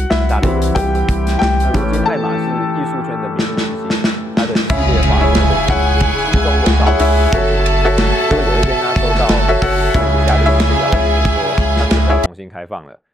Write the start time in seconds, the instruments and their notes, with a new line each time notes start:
Already playing: upright piano F#4 F#5
0.10 sub bass C2, upright piano E4 E5, snare
0.29 closed hi-hat
0.42 sub bass C2, upright piano E3 G3 C4, kick, closed hi-hat
0.62 closed hi-hat
0.75 sub bass C2, upright piano G4 G5, kick, closed hi-hat
0.95 closed hi-hat
1.09 sub bass C2, kick, closed hi-hat
1.27 snare, closed hi-hat
1.39 sub bass C2, upright piano G4 G5, snare
1.60 closed hi-hat
1.74 sub bass A1, upright piano E3 A3 C#4, kick, closed hi-hat
1.93 closed hi-hat
2.06 upright piano A4 A5
3.39 snare
3.57 snare
3.90 snare
4.04 snare
4.37 snare
4.55 snare
4.70 sub bass C#2, upright piano C#3 E4 G#4 C#5 E5, violin section G#4 G#5, kick, crash, impact
5.03 ride
5.21 upright piano E4 G#4 C#5 E5
5.35 snare, ride
5.68 sub bass C#2, upright piano E4 G#4 C#5 F#5, kick, ride
6.00 kick, ride
6.33 sub bass C#2, kick, ride
6.66 sub bass C#2, snare, ride
6.86 upright piano E4 G#4 C#5 F#5
7.00 sub bass C#2, upright piano E4 G#4 C#5 E5, open hi-hat, ride
7.32 sub bass F#1, upright piano F#4 A4 C#5 E5, violin section A4 A5, kick, hi-hat pedal, ride
7.66 ride
7.85 upright piano F#4 A4 C#5 E5
7.98 snare, ride
8.31 sub bass F#1, upright piano F#4 A4 C#5 E5, kick, ride
8.63 kick, ride
8.96 sub bass F#1, kick, ride
9.15 snare
9.29 sub bass F#1, snare, ride
9.48 upright piano F#4 A4 C#5 E5
9.62 sub bass F#1, upright piano F#4 A4 C#5 F#5, kick, open hi-hat, ride
9.94 sub bass C#2, upright piano C#3 E4 G#4 C#5 E5, violin section G#4 G#5, kick, hi-hat pedal, ride
10.28 ride
10.46 upright piano E4 G#4 C#5 E5
10.60 snare, ride
10.92 sub bass C#2, upright piano E4 G#4 C#5 E5, kick, ride
11.25 kick, ride
11.58 sub bass C#2, kick, ride
11.77 snare
11.91 sub bass C#2, snare, ride
12.10 upright piano E4 G#4 C#5 E5